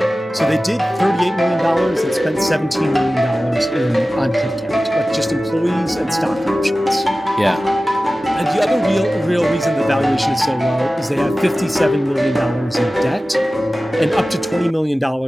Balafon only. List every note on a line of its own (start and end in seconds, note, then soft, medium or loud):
0.01 0.41 C5 medium
0.40 0.58 E5 medium
0.79 0.99 F#5 medium
1.00 1.19 G5 medium
1.19 1.38 A5 medium
1.39 1.56 E5 medium
1.59 1.78 C5 medium
1.77 1.97 B4 medium
1.96 2.08 A4 medium
2.09 2.16 C5 medium
2.17 2.53 B4 medium
2.95 3.13 F#5 loud
3.17 3.56 E5 loud
3.56 3.74 D5 medium
3.76 3.92 B4 medium
3.94 4.30 C5 medium
4.34 4.73 D5 medium
4.73 4.91 E5 medium
4.92 5.85 E5 medium
6.87 7.05 G5 medium
7.07 7.24 A5 loud
7.27 7.46 B5 medium
7.46 7.64 A5 medium
7.67 7.84 G5 medium
7.87 8.06 B5 loud
8.06 8.23 A5 medium
8.26 8.45 G5 medium
8.46 8.65 F#5 medium
8.67 8.85 E5 medium
8.85 9.02 D5 medium
9.05 9.22 C5 medium
9.44 9.63 D5 medium
9.63 10.02 E5 medium
10.03 10.22 F#5 medium
10.23 10.39 G5 medium
10.41 10.60 A5 medium
10.61 10.80 E5 medium
10.80 10.97 C5 medium
11.79 12.15 G4 medium
12.18 12.77 D5 medium
12.77 12.95 B4 medium
12.96 13.36 B4 medium
13.35 13.89 C5 medium
13.93 14.04 B4 medium
14.06 14.12 B4 medium
14.12 14.53 A4 medium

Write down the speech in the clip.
Wow. So they did $38 million and spent $17 million in on headcount, like just employees and stock options. Yeah. And the other real real reason the valuation is so low is they have $57 million in debt and up to $20 million in